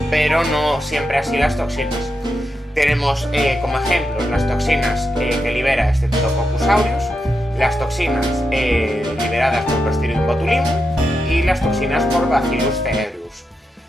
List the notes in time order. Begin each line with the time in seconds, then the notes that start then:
Already playing: G1 A#4 G5
0.29 D5 A#5
0.43 C5 A5, snare, hi-hat pedal
0.92 G5, snare, hi-hat pedal
0.97 A#4
1.26 A#3 C4 F4 A4 F5
1.42 G1 F4 D5, brush sweep, kick
1.76 C5 A5
1.91 A#4 G5, snare, hi-hat pedal
2.24 A#3 C4 F4 A4, snare
2.88 A#1, brush sweep, kick
3.21 D4 D5
3.37 F4 F5, snare, hi-hat pedal
3.70 G4 G5
3.85 A4 D5 A5, snare, hi-hat pedal
4.19 B3 D4 F4 A4, snare
4.34 G1 G4 B4 D5 G5, brush sweep, kick
4.67 F4 B4 F5
4.82 snare, hi-hat pedal
5.15 B3 D4 F4 A4 B4 D5, snare
5.31 snare, hi-hat pedal
5.79 C2, brush sweep, kick
6.12 D#4 A#4 D#5, snare, ride
6.28 hi-hat pedal
6.60 A#3 D4 D#4 G4 F5, snare
6.64 F4 A#4
6.76 snare, hi-hat pedal
7.10 G4 D5 G5, muted upright bass stroke
7.25 A#1, brush sweep, kick
7.59 G#4 D5 G#5
8.07 C4 D4 F4 G#4 D5 F5
8.22 snare, hi-hat pedal
8.55 snare
8.71 D#2 A3 D4 F4 G4, brush sweep, kick
8.87 snare
9.03 D4 D5, snare
9.18 F4 F5, snare, hi-hat pedal
9.51 G4 G5, snare
9.66 D2 A3 D4 F4 G4 A4 D5 A5, snare, hi-hat pedal
10.15 D#2 G4 A#4 C#5 G5, brush sweep, kick
10.47 F4 C#5 F5
10.64 snare, hi-hat pedal
10.97 A#3 C#4 D#4 F4 G4 D#5, kick, crash
11.29 C#2
11.45 G1
11.61 G#1 G4 C5 D#5 G5, brush sweep, kick
11.94 A#3 C4 D#4 F4 G4 C5 F5
12.10 snare, hi-hat pedal
12.43 A#3 C4 D#4 F4, snare
12.58 D#4 C5 D#5, snare, hi-hat pedal
12.91 A2, snare